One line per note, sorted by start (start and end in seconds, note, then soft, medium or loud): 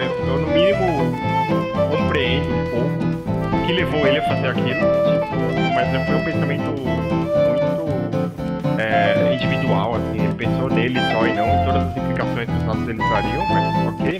0.00 0.12 C5 medium
0.11 0.46 B4 medium
0.19 0.60 E1 medium
0.19 0.38 E3 medium
0.19 0.39 B3 medium
0.19 0.39 D4 medium
0.19 0.39 G#4 medium
0.46 0.56 E3 medium
0.46 0.56 B3 medium
0.46 0.56 D4 medium
0.46 0.56 G#4 medium
0.46 0.75 D5 medium
0.70 1.11 B1 medium
0.70 0.89 E3 medium
0.70 0.89 B3 medium
0.70 0.89 D4 medium
0.70 0.89 G#4 medium
0.70 0.90 E5 medium
0.88 1.01 G#5 medium
0.96 1.06 E3 medium
0.96 1.06 B3 medium
0.96 1.07 D4 medium
0.96 1.07 G#4 medium
0.96 1.12 B4 medium
1.14 1.52 A4 medium
1.21 1.42 A1 medium
1.21 1.40 E3 medium
1.21 1.40 G3 medium
1.21 1.40 C4 medium
1.21 1.40 E4 medium
1.21 1.41 A4 medium
1.48 1.69 A1 medium
1.48 1.58 E3 medium
1.48 1.58 G3 medium
1.48 1.58 C4 medium
1.48 1.58 E4 medium
1.48 1.58 A4 medium
1.48 1.74 C5 medium
1.73 1.95 G1 medium
1.73 1.91 E3 medium
1.73 1.91 G3 medium
1.73 1.91 C4 medium
1.73 1.92 E4 medium
1.73 1.92 A4 medium
1.73 1.82 D5 medium
1.91 2.19 C5 medium
1.98 2.20 F1 medium
1.98 2.08 E3 medium
1.98 2.08 G3 medium
1.98 2.09 C4 medium
1.98 2.09 E4 medium
1.98 2.09 A4 medium
2.18 3.17 B4 medium
2.23 2.65 E1 medium
2.23 2.42 E3 medium
2.23 2.42 B3 medium
2.23 2.42 D4 medium
2.23 2.42 G#4 medium
2.49 2.59 E3 medium
2.49 2.60 B3 medium
2.49 2.60 D4 medium
2.49 2.60 G#4 medium
2.75 3.16 B1 medium
2.75 2.93 E3 medium
2.75 2.93 B3 medium
2.75 2.94 D4 medium
2.75 2.94 G#4 medium
3.00 3.10 E3 medium
3.00 3.10 B3 medium
3.00 3.10 D4 medium
3.00 3.11 G#4 medium
3.26 3.67 A1 medium
3.26 3.44 E3 medium
3.26 3.44 G3 medium
3.26 3.45 C4 medium
3.26 3.45 E4 medium
3.26 3.45 A4 medium
3.42 3.54 G4 medium
3.51 3.61 E3 medium
3.51 3.61 G3 medium
3.51 3.62 C4 medium
3.51 3.62 E4 medium
3.51 3.62 A4 medium
3.51 3.70 A4 medium
3.68 3.80 B4 medium
3.76 4.17 E1 medium
3.76 3.95 E3 medium
3.76 3.95 G3 medium
3.76 3.95 C4 medium
3.76 3.95 E4 medium
3.76 3.96 A4 medium
3.76 3.92 C5 medium
3.93 4.06 E5 medium
4.02 4.13 E3 medium
4.02 4.13 G3 medium
4.02 4.13 C4 medium
4.02 4.13 E4 medium
4.02 4.13 A4 medium
4.02 4.18 D5 medium
4.19 4.31 F5 medium
4.26 4.68 A1 medium
4.26 4.46 E3 medium
4.26 4.46 G3 medium
4.26 4.46 C4 medium
4.26 4.46 E4 medium
4.26 4.46 A4 medium
4.26 4.43 E5 medium
4.45 4.57 G4 soft
4.54 4.64 E3 medium
4.54 4.64 G3 medium
4.54 4.64 C4 medium
4.54 4.64 E4 medium
4.54 4.65 A4 medium
4.54 4.71 B4 medium
4.70 4.83 E5 medium
4.79 5.20 E1 medium
4.79 4.97 E3 medium
4.79 4.98 G3 medium
4.79 4.98 C4 medium
4.79 4.98 E4 medium
4.79 4.98 A4 medium
4.79 5.23 D5 medium
5.04 5.15 E3 medium
5.04 5.15 G3 medium
5.04 5.15 C4 medium
5.04 5.15 E4 loud
5.04 5.15 A4 medium
5.21 5.34 A4 medium
5.30 5.71 A1 medium
5.30 5.49 E3 medium
5.30 5.49 G3 medium
5.30 5.49 C4 medium
5.30 5.49 E4 medium
5.30 5.42 G4 medium
5.30 5.49 A4 medium
5.41 5.50 B4 medium
5.49 5.58 E5 medium
5.56 5.66 E3 medium
5.56 5.66 G3 medium
5.56 5.66 C4 medium
5.56 5.66 E4 medium
5.56 5.67 A4 medium
5.56 5.71 G5 loud
5.71 5.85 F5 medium
5.81 6.22 E1 medium
5.81 5.99 E3 medium
5.81 6.00 G3 medium
5.81 6.00 C4 medium
5.81 6.00 E4 medium
5.81 6.00 A4 medium
5.81 6.59 E5 medium
6.06 6.17 E3 medium
6.06 6.17 G3 medium
6.06 6.17 C4 medium
6.06 6.17 E4 medium
6.06 6.18 A4 medium
6.32 6.73 A1 medium
6.32 6.51 E3 medium
6.32 6.51 G3 medium
6.32 6.51 C4 medium
6.32 6.51 E4 medium
6.32 6.51 A4 medium
6.58 6.68 E3 medium
6.58 6.69 G3 medium
6.58 6.69 C4 medium
6.58 6.69 E4 medium
6.58 6.69 A4 medium
6.84 7.25 E1 medium
6.84 7.02 E3 medium
6.84 7.03 G3 medium
6.84 7.03 C4 medium
6.84 7.03 E4 medium
6.84 7.03 A4 medium
6.84 6.99 E5 medium
7.00 7.23 C5 medium
7.10 7.20 E3 medium
7.10 7.20 G3 medium
7.10 7.20 C4 medium
7.10 7.21 E4 medium
7.10 7.21 A4 medium
7.26 7.60 D5 medium
7.35 7.76 D2 medium
7.35 7.53 D3 medium
7.35 7.53 F3 medium
7.35 7.54 C4 medium
7.35 7.54 D4 medium
7.35 7.54 A4 medium
7.60 7.71 D3 medium
7.60 7.71 F3 medium
7.60 7.71 C4 medium
7.60 7.71 D4 medium
7.60 7.72 A4 medium
7.86 8.28 A1 medium
7.86 8.05 D3 medium
7.86 8.05 F3 medium
7.86 8.05 C4 medium
7.86 8.05 D4 medium
7.86 8.05 A4 medium
8.12 8.22 D3 medium
8.12 8.23 F3 medium
8.12 8.23 C4 medium
8.12 8.23 D4 medium
8.12 8.23 A4 medium
8.38 8.79 D2 medium
8.38 8.56 D3 medium
8.38 8.56 F3 medium
8.38 8.57 C4 medium
8.38 8.57 D4 medium
8.38 8.57 A4 medium
8.63 8.74 D3 medium
8.63 8.74 F3 medium
8.63 8.74 C4 medium
8.63 8.74 D4 medium
8.63 8.74 A4 medium
8.89 9.30 A1 medium
8.89 9.08 D3 medium
8.89 9.08 F3 medium
8.89 9.08 C4 medium
8.89 9.08 D4 medium
8.89 9.08 A4 medium
8.89 9.07 F5 medium
9.06 9.34 D5 medium
9.15 9.25 D3 medium
9.15 9.25 F3 medium
9.15 9.26 C4 medium
9.15 9.26 D4 medium
9.15 9.26 A4 medium
9.32 9.68 E5 medium
9.41 9.82 A1 medium
9.41 9.59 E3 medium
9.41 9.59 G3 medium
9.41 9.60 C4 medium
9.41 9.60 E4 medium
9.41 9.60 A4 medium
9.66 9.77 E3 medium
9.66 9.77 G3 medium
9.66 9.77 C4 medium
9.66 9.77 E4 medium
9.66 9.77 A4 medium
9.91 10.33 E1 medium
9.91 10.10 E3 medium
9.91 10.10 G3 medium
9.91 10.10 C4 medium
9.91 10.11 E4 medium
9.91 10.11 A4 medium
10.18 10.28 E3 medium
10.18 10.28 G3 medium
10.18 10.28 C4 medium
10.18 10.28 E4 medium
10.18 10.29 A4 medium
10.43 10.84 A1 medium
10.43 10.61 E3 medium
10.43 10.62 G3 medium
10.43 10.62 C4 medium
10.43 10.62 E4 medium
10.43 10.62 A4 medium
10.69 10.79 E3 medium
10.69 10.79 G3 medium
10.69 10.79 C4 medium
10.69 10.80 E4 medium
10.69 10.80 A4 medium
10.94 11.35 E1 medium
10.94 11.13 E3 medium
10.94 11.13 G3 medium
10.94 11.13 C4 medium
10.94 11.13 E4 medium
10.94 11.13 A4 medium
10.94 11.12 G5 loud
11.10 11.38 E5 medium
11.19 11.30 E3 medium
11.19 11.30 G3 medium
11.19 11.30 C4 medium
11.19 11.30 E4 medium
11.19 11.30 A4 medium
11.36 11.72 F5 medium
11.45 11.86 F1 medium
11.45 11.63 F3 medium
11.45 11.64 C4 medium
11.45 11.64 D#4 medium
11.45 11.64 A4 medium
11.70 11.81 F3 medium
11.70 11.81 C4 medium
11.70 11.81 D#4 medium
11.70 11.81 A4 medium
11.96 12.37 C2 medium
11.96 12.14 F3 medium
11.96 12.14 C4 medium
11.96 12.15 D#4 medium
11.96 12.15 A4 medium
12.21 12.32 F3 medium
12.21 12.32 C4 medium
12.21 12.32 D#4 medium
12.21 12.32 A4 medium
12.48 12.88 E1 medium
12.48 12.65 E3 medium
12.48 12.66 B3 medium
12.48 12.66 D4 medium
12.48 12.66 G#4 medium
12.73 12.83 E3 medium
12.73 12.83 B3 medium
12.73 12.83 D4 medium
12.73 12.83 G#4 medium
12.98 13.39 B1 medium
12.98 13.16 E3 medium
12.98 13.16 B3 medium
12.98 13.17 D4 medium
12.98 13.17 G#4 medium
12.98 13.17 B5 medium
13.15 13.42 G#5 medium
13.23 13.33 E3 medium
13.23 13.34 B3 medium
13.23 13.34 D4 medium
13.23 13.34 G#4 medium
13.40 13.75 A5 loud
13.49 13.89 A1 medium
13.49 13.67 E3 medium
13.49 13.67 G3 medium
13.49 13.67 C4 medium
13.49 13.67 E4 medium
13.49 13.67 A4 medium
13.74 13.84 E3 medium
13.74 13.84 G3 medium
13.74 13.84 C4 medium
13.74 13.84 E4 medium
13.74 13.84 A4 medium
13.99 14.11 E2 medium
13.99 14.11 E3 medium
13.99 14.11 G3 medium
13.99 14.11 C4 medium
13.99 14.11 E4 medium
13.99 14.11 A4 medium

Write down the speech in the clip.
eu, eu no mínimo compreendo um pouco o que levou ele a fazer aquilo, tipo, mas foi um pensamento muito é, individual, assim, ele pensou nele só e não em todas as implicações que os atos dele trariam, mas ok,